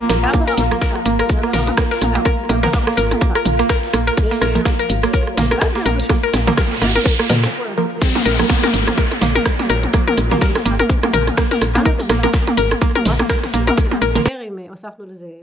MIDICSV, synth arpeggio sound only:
0, 0, Header, 1, 2, 480
1, 0, Start_track
1, 0, Tempo, 480000
1, 336, Time_signature, 4, 2, 24, 8
1, 14286, End_track
2, 0, Start_track
2, 0, Title_t, "Synth arpeggio sound"
2, 0, Program_c, 0, 84
2, 98, Note_on_c, 0, 58, 72
2, 160, Note_off_c, 0, 58, 0
2, 236, Note_on_c, 0, 58, 77
2, 305, Note_off_c, 0, 58, 0
2, 336, Note_on_c, 0, 58, 85
2, 374, Note_off_c, 0, 58, 0
2, 475, Note_on_c, 0, 70, 102
2, 503, Note_off_c, 0, 70, 0
2, 715, Note_on_c, 0, 58, 75
2, 742, Note_off_c, 0, 58, 0
2, 816, Note_on_c, 0, 70, 102
2, 854, Note_off_c, 0, 70, 0
2, 1056, Note_on_c, 0, 58, 77
2, 1094, Note_off_c, 0, 58, 0
2, 1193, Note_on_c, 0, 70, 101
2, 1222, Note_off_c, 0, 70, 0
2, 1433, Note_on_c, 0, 58, 78
2, 1462, Note_off_c, 0, 58, 0
2, 1534, Note_on_c, 0, 70, 104
2, 1573, Note_off_c, 0, 70, 0
2, 1773, Note_on_c, 0, 58, 84
2, 1813, Note_off_c, 0, 58, 0
2, 1913, Note_on_c, 0, 70, 100
2, 1942, Note_off_c, 0, 70, 0
2, 2152, Note_on_c, 0, 58, 76
2, 2181, Note_off_c, 0, 58, 0
2, 2252, Note_on_c, 0, 70, 101
2, 2292, Note_off_c, 0, 70, 0
2, 2492, Note_on_c, 0, 58, 76
2, 2532, Note_off_c, 0, 58, 0
2, 2632, Note_on_c, 0, 70, 101
2, 2661, Note_off_c, 0, 70, 0
2, 2872, Note_on_c, 0, 58, 78
2, 2901, Note_off_c, 0, 58, 0
2, 2972, Note_on_c, 0, 70, 105
2, 3012, Note_off_c, 0, 70, 0
2, 3212, Note_on_c, 0, 58, 81
2, 3252, Note_off_c, 0, 58, 0
2, 3353, Note_on_c, 0, 70, 103
2, 3382, Note_off_c, 0, 70, 0
2, 3592, Note_on_c, 0, 58, 78
2, 3621, Note_off_c, 0, 58, 0
2, 3694, Note_on_c, 0, 70, 105
2, 3733, Note_off_c, 0, 70, 0
2, 3934, Note_on_c, 0, 58, 76
2, 3973, Note_off_c, 0, 58, 0
2, 4073, Note_on_c, 0, 70, 103
2, 4102, Note_off_c, 0, 70, 0
2, 4313, Note_on_c, 0, 58, 79
2, 4342, Note_off_c, 0, 58, 0
2, 4415, Note_on_c, 0, 70, 104
2, 4454, Note_off_c, 0, 70, 0
2, 4655, Note_on_c, 0, 58, 80
2, 4694, Note_off_c, 0, 58, 0
2, 4794, Note_on_c, 0, 70, 105
2, 4822, Note_off_c, 0, 70, 0
2, 5034, Note_on_c, 0, 58, 76
2, 5062, Note_off_c, 0, 58, 0
2, 5135, Note_on_c, 0, 70, 100
2, 5174, Note_off_c, 0, 70, 0
2, 5375, Note_on_c, 0, 58, 80
2, 5414, Note_off_c, 0, 58, 0
2, 5514, Note_on_c, 0, 70, 105
2, 5542, Note_off_c, 0, 70, 0
2, 5754, Note_on_c, 0, 58, 76
2, 5782, Note_off_c, 0, 58, 0
2, 5857, Note_on_c, 0, 70, 99
2, 5894, Note_off_c, 0, 70, 0
2, 6097, Note_on_c, 0, 58, 85
2, 6135, Note_off_c, 0, 58, 0
2, 6234, Note_on_c, 0, 70, 102
2, 6262, Note_off_c, 0, 70, 0
2, 6475, Note_on_c, 0, 58, 77
2, 6503, Note_off_c, 0, 58, 0
2, 6577, Note_on_c, 0, 70, 98
2, 6614, Note_off_c, 0, 70, 0
2, 6816, Note_on_c, 0, 58, 79
2, 6854, Note_off_c, 0, 58, 0
2, 6955, Note_on_c, 0, 70, 104
2, 6982, Note_off_c, 0, 70, 0
2, 7194, Note_on_c, 0, 58, 80
2, 7222, Note_off_c, 0, 58, 0
2, 7296, Note_on_c, 0, 70, 79
2, 7334, Note_off_c, 0, 70, 0
2, 8153, Note_on_c, 0, 58, 81
2, 8182, Note_off_c, 0, 58, 0
2, 8255, Note_on_c, 0, 70, 99
2, 8293, Note_off_c, 0, 70, 0
2, 8495, Note_on_c, 0, 58, 84
2, 8534, Note_off_c, 0, 58, 0
2, 8634, Note_on_c, 0, 70, 102
2, 8662, Note_off_c, 0, 70, 0
2, 8874, Note_on_c, 0, 58, 80
2, 8902, Note_off_c, 0, 58, 0
2, 8977, Note_on_c, 0, 70, 102
2, 9015, Note_off_c, 0, 70, 0
2, 9217, Note_on_c, 0, 58, 81
2, 9254, Note_off_c, 0, 58, 0
2, 9355, Note_on_c, 0, 70, 109
2, 9382, Note_off_c, 0, 70, 0
2, 9595, Note_on_c, 0, 58, 77
2, 9623, Note_off_c, 0, 58, 0
2, 9696, Note_on_c, 0, 70, 100
2, 9734, Note_off_c, 0, 70, 0
2, 9936, Note_on_c, 0, 58, 83
2, 9974, Note_off_c, 0, 58, 0
2, 10075, Note_on_c, 0, 70, 107
2, 10102, Note_off_c, 0, 70, 0
2, 10315, Note_on_c, 0, 58, 77
2, 10342, Note_off_c, 0, 58, 0
2, 10417, Note_on_c, 0, 70, 104
2, 10454, Note_off_c, 0, 70, 0
2, 10655, Note_on_c, 0, 58, 79
2, 10693, Note_off_c, 0, 58, 0
2, 10794, Note_on_c, 0, 70, 104
2, 10822, Note_off_c, 0, 70, 0
2, 11034, Note_on_c, 0, 58, 81
2, 11062, Note_off_c, 0, 58, 0
2, 11135, Note_on_c, 0, 70, 110
2, 11174, Note_off_c, 0, 70, 0
2, 11377, Note_on_c, 0, 58, 85
2, 11414, Note_off_c, 0, 58, 0
2, 11512, Note_on_c, 0, 70, 104
2, 11541, Note_off_c, 0, 70, 0
2, 11752, Note_on_c, 0, 58, 78
2, 11781, Note_off_c, 0, 58, 0
2, 11854, Note_on_c, 0, 70, 104
2, 11893, Note_off_c, 0, 70, 0
2, 12095, Note_on_c, 0, 58, 76
2, 12133, Note_off_c, 0, 58, 0
2, 12233, Note_on_c, 0, 70, 101
2, 12262, Note_off_c, 0, 70, 0
2, 12474, Note_on_c, 0, 58, 79
2, 12502, Note_off_c, 0, 58, 0
2, 12574, Note_on_c, 0, 70, 106
2, 12613, Note_off_c, 0, 70, 0
2, 12816, Note_on_c, 0, 58, 82
2, 12854, Note_off_c, 0, 58, 0
2, 12954, Note_on_c, 0, 70, 108
2, 12982, Note_off_c, 0, 70, 0
2, 13194, Note_on_c, 0, 58, 81
2, 13222, Note_off_c, 0, 58, 0
2, 13296, Note_on_c, 0, 70, 101
2, 13334, Note_off_c, 0, 70, 0
2, 13537, Note_on_c, 0, 58, 77
2, 13574, Note_off_c, 0, 58, 0
2, 13674, Note_on_c, 0, 70, 105
2, 13702, Note_off_c, 0, 70, 0
2, 13914, Note_on_c, 0, 58, 79
2, 13942, Note_off_c, 0, 58, 0
2, 14016, Note_on_c, 0, 70, 103
2, 14054, Note_off_c, 0, 70, 0
2, 14286, End_track
0, 0, End_of_file